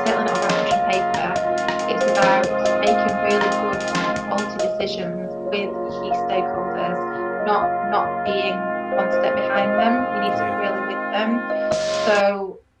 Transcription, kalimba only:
0.49 0.70 D#5 medium
0.71 0.92 F5 medium
1.36 1.97 D#5 medium
2.01 2.21 C5 medium
2.22 2.63 C5 medium
2.65 2.86 D#5 loud
2.87 3.07 F5 medium
4.59 4.79 D#5 medium
4.80 5.42 D#5 medium
5.46 5.67 C#5 medium
5.68 6.08 C#5 medium
6.11 6.31 F5 medium
6.32 6.53 F#5 medium
7.39 7.60 D#5 medium
7.62 7.82 F5 medium
8.26 8.87 D#5 medium
8.92 9.12 C5 medium
9.13 9.53 C5 medium
9.56 9.76 D#5 medium
9.78 9.98 F5 medium
11.50 11.70 D#5 medium
11.71 12.21 D#5 loud

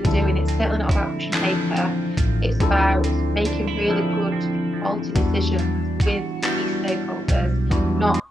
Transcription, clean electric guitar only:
0.00 0.14 G3 medium
0.00 0.47 D4 medium
0.00 0.13 F#4 medium
0.05 2.61 D3 medium
0.48 1.74 C4 medium
0.90 3.46 E4 medium
1.32 2.17 F3 medium
1.75 3.03 C4 medium
2.18 3.88 F3 medium
2.61 5.15 D3 medium
3.05 4.31 C4 medium
3.46 3.67 D4 medium
3.67 5.24 E4 medium
3.90 4.72 F3 medium
4.32 5.25 C4 medium
4.73 5.24 F3 medium
5.15 7.72 E3 medium
5.60 6.88 D4 medium
6.02 8.20 F#4 medium
6.44 7.29 G3 medium
6.88 8.14 D4 medium
7.30 8.20 G3 medium
7.72 8.20 E3 medium
8.14 8.20 C4 medium

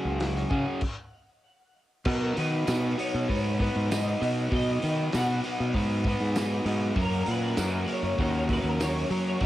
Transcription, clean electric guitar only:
0.00 1.71 F#5 loud
2.06 2.35 A#4 medium
2.38 3.00 B4 medium
3.00 3.61 C#5 loud
3.61 3.89 B4 medium
3.91 4.48 D#5 medium
4.55 5.16 D#5 loud
5.17 5.72 F#5 loud
7.02 7.28 A#4 medium
7.31 7.87 B4 medium
7.93 8.52 C#5 medium
8.52 8.68 B4 medium
8.68 8.82 A#4 medium
8.83 9.27 C#5 medium
9.28 9.43 C#5 medium

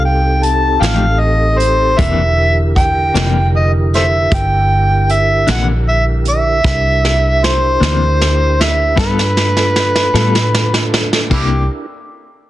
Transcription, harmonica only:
0.05 0.45 G5 medium
0.44 0.83 A5 medium
0.82 1.21 F5 medium
1.20 1.61 D#5 medium
1.59 2.00 C5 medium
1.99 2.59 E5 loud
2.76 3.50 G5 loud
3.56 3.72 D#5 medium
3.95 4.03 A4 medium
3.95 4.04 C5 medium
3.95 4.30 E5 medium
4.34 5.13 G5 loud
5.11 5.49 E5 medium
5.51 5.67 F#5 medium
5.88 6.04 E5 medium
6.30 7.46 E5 loud
7.44 8.63 C5 medium
8.61 8.99 E5 medium
8.99 10.89 B4 medium
11.33 11.40 D4 medium
11.33 11.40 E4 medium
11.33 11.68 G4 medium

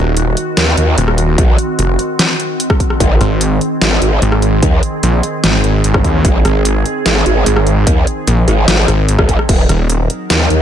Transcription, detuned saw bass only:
0.00 0.35 D#1 loud
0.98 1.37 D#1 medium
1.79 1.97 F1 medium
3.21 3.60 G#1 loud
4.22 4.61 G#1 medium
5.03 5.22 A#1 loud
5.44 5.62 G#1 loud
5.64 5.83 G#1 loud
5.84 6.03 G#1 loud
6.04 6.23 D#2 loud
6.45 6.84 G#1 loud
7.46 7.85 G#1 loud
8.27 8.46 A#1 loud
8.88 9.07 G#1 loud
9.09 9.17 G#1 loud
9.69 10.08 D#1 loud

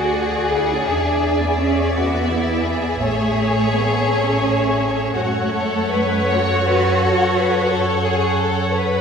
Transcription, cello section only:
0.00 0.48 F#4 medium
0.52 0.70 E4 medium
0.72 0.89 C#4 medium
0.88 1.41 D4 medium
1.42 1.59 B3 medium
1.59 1.94 C#4 medium
1.95 3.02 B3 medium
3.02 3.73 A3 medium
3.73 4.08 B3 medium
4.08 5.15 C#4 medium
5.15 6.30 A3 medium
6.31 8.07 F#4 medium

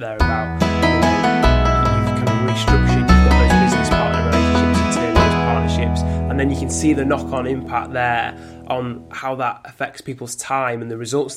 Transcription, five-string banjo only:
0.20 1.24 B3 medium
0.62 0.82 E4 medium
0.83 1.01 E4 medium
1.02 1.61 E4 medium
1.24 1.43 B3 medium
1.44 2.67 B3 medium
1.65 1.84 E4 medium
1.85 2.06 E4 medium
2.07 2.26 E4 medium
2.27 2.47 E4 medium
2.48 2.68 E4 medium
2.68 3.72 B3 medium
2.89 3.46 F#4 medium
3.09 3.68 A4 medium
3.31 3.88 D#4 medium
3.50 3.92 F#4 medium
3.72 3.92 B3 medium
3.92 4.51 B3 medium
4.14 4.32 E4 medium
4.33 4.73 E4 medium
4.55 5.12 B3 medium
4.75 4.95 E4 medium
4.96 5.16 E4 medium
5.16 9.10 G#3 medium
5.16 9.11 B3 medium
5.16 9.12 E4 medium
5.22 9.13 G#4 medium

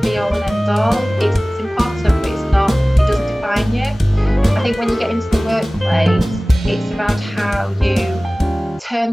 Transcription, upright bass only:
0.02 0.16 A#2 medium
0.16 0.30 G2 medium
0.30 0.45 D#2 medium
0.47 0.89 G#2 medium
0.90 1.33 G2 medium
1.34 1.77 F2 medium
1.79 2.22 D#2 medium
2.24 2.66 D2 medium
2.67 3.10 C2 medium
3.11 3.38 A#1 medium
3.39 muted upright bass stroke soft
3.56 3.98 G#1 medium
4.00 4.42 G1 loud
4.44 4.71 G2 loud
4.72 muted upright bass stroke soft
4.88 5.30 F2 medium
5.32 5.73 D#2 medium
5.74 6.17 G2 medium
6.18 6.35 A2 loud
6.33 6.48 F2 medium
6.48 6.62 D#2 medium
6.64 6.91 A#2 medium
6.92 muted upright bass stroke soft
7.08 7.50 G#2 medium
7.52 7.95 G2 medium
7.96 8.39 F2 medium
8.40 8.79 D#2 medium

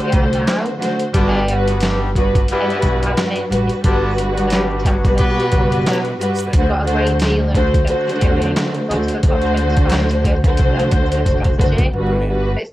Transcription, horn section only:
1.14 1.41 D3 loud
1.14 1.41 G3 loud
1.14 1.41 B3 loud
1.14 1.41 D4 loud
1.69 1.80 F#3 medium
1.69 1.80 B3 medium
1.69 1.80 D4 medium
1.69 1.80 F#4 medium
1.83 2.10 G3 loud
1.83 2.10 B3 loud
1.83 2.10 D4 loud
1.83 2.10 G4 loud
2.16 2.43 F#3 medium
2.16 2.43 B3 medium
2.16 2.43 D4 medium
2.16 2.43 F#4 medium
2.52 3.14 E3 loud
2.52 3.14 G3 loud
2.52 3.14 B3 loud
2.52 3.14 E4 loud
3.85 4.12 D3 loud
3.85 4.12 G3 loud
3.85 4.12 B3 loud
3.85 4.12 D4 loud
4.37 4.49 F#3 medium
4.37 4.49 B3 medium
4.37 4.49 D4 medium
4.37 4.49 F#4 medium
4.52 4.79 G3 loud
4.52 4.79 B3 medium
4.52 4.79 D4 medium
4.52 4.79 G4 loud
4.85 5.12 F#3 medium
4.85 5.12 B3 medium
4.85 5.12 D4 medium
4.85 5.12 F#4 medium
5.19 5.83 B3 loud
5.19 5.83 G4 loud
5.19 5.83 B4 loud

